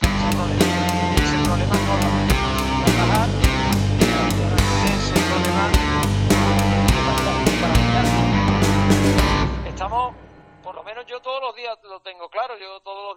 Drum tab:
CC |----------------|----------------|x---------------|----------------|
RD |x-x-x-x-x-x-x-x-|x-x-x-x-x-x-x-x-|--x-x-x-x-x-x-x-|x-x-x-x---------|
SD |----o-------o---|----o-------o---|----o-------o---|----o---o---o-oo|
T1 |----------------|----------------|----------------|---------o------|
T2 |----------------|----------------|----------------|-----------o----|
FT |----------------|----------------|----------------|----------------|
BD |o-------o-------|o-------o-------|o-------o-------|o-----o---------|

CC |x---------------|
RD |----------------|
SD |----------------|
T1 |----------------|
T2 |----------------|
FT |o---------------|
BD |o---------------|